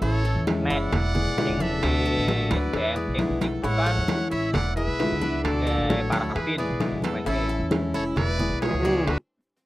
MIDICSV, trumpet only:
0, 0, Header, 1, 2, 480
1, 0, Start_track
1, 0, Tempo, 452489
1, 21, Time_signature, 4, 2, 24, 8
1, 9738, End_track
2, 0, Start_track
2, 0, Title_t, "Trumpet"
2, 0, Program_c, 0, 56
2, 22, Note_on_c, 0, 69, 101
2, 468, Note_off_c, 0, 69, 0
2, 764, Note_on_c, 0, 74, 101
2, 1716, Note_on_c, 0, 69, 93
2, 1732, Note_off_c, 0, 74, 0
2, 2677, Note_on_c, 0, 71, 78
2, 2692, Note_off_c, 0, 69, 0
2, 3628, Note_off_c, 0, 71, 0
2, 3850, Note_on_c, 0, 73, 96
2, 4533, Note_off_c, 0, 73, 0
2, 4567, Note_on_c, 0, 73, 81
2, 4796, Note_off_c, 0, 73, 0
2, 4803, Note_on_c, 0, 74, 83
2, 5034, Note_off_c, 0, 74, 0
2, 5042, Note_on_c, 0, 71, 91
2, 5729, Note_off_c, 0, 71, 0
2, 5764, Note_on_c, 0, 69, 86
2, 6218, Note_off_c, 0, 69, 0
2, 6243, Note_on_c, 0, 69, 77
2, 6698, Note_off_c, 0, 69, 0
2, 6731, Note_on_c, 0, 68, 70
2, 6959, Note_off_c, 0, 68, 0
2, 6973, Note_on_c, 0, 71, 64
2, 7423, Note_off_c, 0, 71, 0
2, 7693, Note_on_c, 0, 64, 97
2, 8143, Note_off_c, 0, 64, 0
2, 8425, Note_on_c, 0, 69, 87
2, 8532, Note_off_c, 0, 69, 0
2, 8664, Note_on_c, 0, 71, 88
2, 9109, Note_off_c, 0, 71, 0
2, 9155, Note_on_c, 0, 68, 83
2, 9627, Note_on_c, 0, 66, 90
2, 9643, Note_off_c, 0, 68, 0
2, 9738, Note_off_c, 0, 66, 0
2, 9738, End_track
0, 0, End_of_file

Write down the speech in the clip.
Nek sing di BMX iku kan nggak parafin, WG. Heeh.